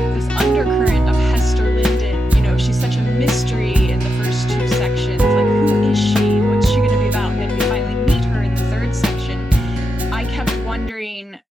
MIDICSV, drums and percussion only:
0, 0, Header, 1, 2, 480
1, 0, Start_track
1, 0, Key_signature, 5, "major"
1, 0, Tempo, 480384
1, 875, Time_signature, 3, 2, 24, 8
1, 10881, End_track
2, 0, Start_track
2, 0, Title_t, "Drums"
2, 380, Note_on_c, 9, 82, 96
2, 399, Note_on_c, 9, 38, 69
2, 399, Note_on_c, 9, 51, 45
2, 480, Note_off_c, 9, 82, 0
2, 499, Note_off_c, 9, 38, 0
2, 499, Note_off_c, 9, 51, 0
2, 512, Note_on_c, 9, 82, 28
2, 612, Note_off_c, 9, 82, 0
2, 866, Note_on_c, 9, 82, 86
2, 875, Note_on_c, 9, 51, 43
2, 877, Note_on_c, 9, 36, 78
2, 966, Note_off_c, 9, 82, 0
2, 975, Note_off_c, 9, 51, 0
2, 977, Note_off_c, 9, 36, 0
2, 1127, Note_on_c, 9, 51, 49
2, 1227, Note_off_c, 9, 51, 0
2, 1364, Note_on_c, 9, 82, 82
2, 1365, Note_on_c, 9, 51, 47
2, 1464, Note_off_c, 9, 82, 0
2, 1465, Note_off_c, 9, 51, 0
2, 1831, Note_on_c, 9, 82, 92
2, 1847, Note_on_c, 9, 38, 67
2, 1847, Note_on_c, 9, 51, 46
2, 1931, Note_off_c, 9, 82, 0
2, 1947, Note_off_c, 9, 38, 0
2, 1947, Note_off_c, 9, 51, 0
2, 1958, Note_on_c, 9, 82, 28
2, 2058, Note_off_c, 9, 82, 0
2, 2307, Note_on_c, 9, 82, 83
2, 2324, Note_on_c, 9, 36, 85
2, 2327, Note_on_c, 9, 51, 41
2, 2407, Note_off_c, 9, 82, 0
2, 2423, Note_off_c, 9, 36, 0
2, 2427, Note_off_c, 9, 51, 0
2, 2798, Note_on_c, 9, 82, 82
2, 2806, Note_on_c, 9, 51, 51
2, 2898, Note_off_c, 9, 82, 0
2, 2906, Note_off_c, 9, 51, 0
2, 3270, Note_on_c, 9, 82, 90
2, 3277, Note_on_c, 9, 38, 66
2, 3277, Note_on_c, 9, 51, 51
2, 3370, Note_off_c, 9, 82, 0
2, 3377, Note_off_c, 9, 38, 0
2, 3377, Note_off_c, 9, 51, 0
2, 3398, Note_on_c, 9, 82, 27
2, 3498, Note_off_c, 9, 82, 0
2, 3750, Note_on_c, 9, 82, 87
2, 3751, Note_on_c, 9, 51, 45
2, 3757, Note_on_c, 9, 36, 74
2, 3850, Note_off_c, 9, 82, 0
2, 3851, Note_off_c, 9, 51, 0
2, 3857, Note_off_c, 9, 36, 0
2, 3876, Note_on_c, 9, 82, 29
2, 3976, Note_off_c, 9, 82, 0
2, 3998, Note_on_c, 9, 51, 57
2, 4098, Note_off_c, 9, 51, 0
2, 4116, Note_on_c, 9, 82, 25
2, 4216, Note_off_c, 9, 82, 0
2, 4232, Note_on_c, 9, 82, 83
2, 4235, Note_on_c, 9, 51, 53
2, 4332, Note_off_c, 9, 82, 0
2, 4335, Note_off_c, 9, 51, 0
2, 4487, Note_on_c, 9, 82, 27
2, 4587, Note_off_c, 9, 82, 0
2, 4708, Note_on_c, 9, 38, 66
2, 4708, Note_on_c, 9, 51, 51
2, 4717, Note_on_c, 9, 82, 72
2, 4808, Note_off_c, 9, 38, 0
2, 4808, Note_off_c, 9, 51, 0
2, 4817, Note_off_c, 9, 82, 0
2, 4829, Note_on_c, 9, 82, 23
2, 4929, Note_off_c, 9, 82, 0
2, 5185, Note_on_c, 9, 82, 74
2, 5192, Note_on_c, 9, 36, 74
2, 5192, Note_on_c, 9, 51, 41
2, 5285, Note_off_c, 9, 82, 0
2, 5292, Note_off_c, 9, 36, 0
2, 5292, Note_off_c, 9, 51, 0
2, 5665, Note_on_c, 9, 51, 48
2, 5668, Note_on_c, 9, 82, 78
2, 5765, Note_off_c, 9, 51, 0
2, 5767, Note_off_c, 9, 82, 0
2, 6151, Note_on_c, 9, 38, 70
2, 6151, Note_on_c, 9, 51, 45
2, 6152, Note_on_c, 9, 82, 84
2, 6251, Note_off_c, 9, 38, 0
2, 6251, Note_off_c, 9, 51, 0
2, 6252, Note_off_c, 9, 82, 0
2, 6287, Note_on_c, 9, 82, 27
2, 6386, Note_off_c, 9, 82, 0
2, 6634, Note_on_c, 9, 36, 88
2, 6634, Note_on_c, 9, 51, 43
2, 6645, Note_on_c, 9, 82, 87
2, 6734, Note_off_c, 9, 36, 0
2, 6734, Note_off_c, 9, 51, 0
2, 6745, Note_off_c, 9, 82, 0
2, 6873, Note_on_c, 9, 51, 51
2, 6973, Note_off_c, 9, 51, 0
2, 7111, Note_on_c, 9, 51, 50
2, 7113, Note_on_c, 9, 82, 91
2, 7211, Note_off_c, 9, 51, 0
2, 7213, Note_off_c, 9, 82, 0
2, 7589, Note_on_c, 9, 82, 85
2, 7596, Note_on_c, 9, 38, 69
2, 7596, Note_on_c, 9, 51, 47
2, 7689, Note_off_c, 9, 82, 0
2, 7696, Note_off_c, 9, 38, 0
2, 7696, Note_off_c, 9, 51, 0
2, 7721, Note_on_c, 9, 82, 23
2, 7821, Note_off_c, 9, 82, 0
2, 8073, Note_on_c, 9, 51, 47
2, 8074, Note_on_c, 9, 36, 82
2, 8086, Note_on_c, 9, 82, 76
2, 8173, Note_off_c, 9, 51, 0
2, 8174, Note_off_c, 9, 36, 0
2, 8186, Note_off_c, 9, 82, 0
2, 8549, Note_on_c, 9, 51, 51
2, 8564, Note_on_c, 9, 82, 79
2, 8649, Note_off_c, 9, 51, 0
2, 8664, Note_off_c, 9, 82, 0
2, 9029, Note_on_c, 9, 38, 66
2, 9029, Note_on_c, 9, 51, 53
2, 9033, Note_on_c, 9, 82, 84
2, 9128, Note_off_c, 9, 38, 0
2, 9128, Note_off_c, 9, 51, 0
2, 9133, Note_off_c, 9, 82, 0
2, 9162, Note_on_c, 9, 82, 27
2, 9262, Note_off_c, 9, 82, 0
2, 9506, Note_on_c, 9, 51, 44
2, 9509, Note_on_c, 9, 36, 82
2, 9511, Note_on_c, 9, 82, 90
2, 9606, Note_off_c, 9, 51, 0
2, 9609, Note_off_c, 9, 36, 0
2, 9611, Note_off_c, 9, 82, 0
2, 9749, Note_on_c, 9, 51, 55
2, 9849, Note_off_c, 9, 51, 0
2, 9986, Note_on_c, 9, 82, 85
2, 9987, Note_on_c, 9, 51, 47
2, 10086, Note_off_c, 9, 82, 0
2, 10087, Note_off_c, 9, 51, 0
2, 10115, Note_on_c, 9, 82, 25
2, 10215, Note_off_c, 9, 82, 0
2, 10228, Note_on_c, 9, 82, 28
2, 10328, Note_off_c, 9, 82, 0
2, 10463, Note_on_c, 9, 38, 63
2, 10463, Note_on_c, 9, 51, 42
2, 10463, Note_on_c, 9, 82, 84
2, 10563, Note_off_c, 9, 38, 0
2, 10563, Note_off_c, 9, 51, 0
2, 10563, Note_off_c, 9, 82, 0
2, 10881, End_track
0, 0, End_of_file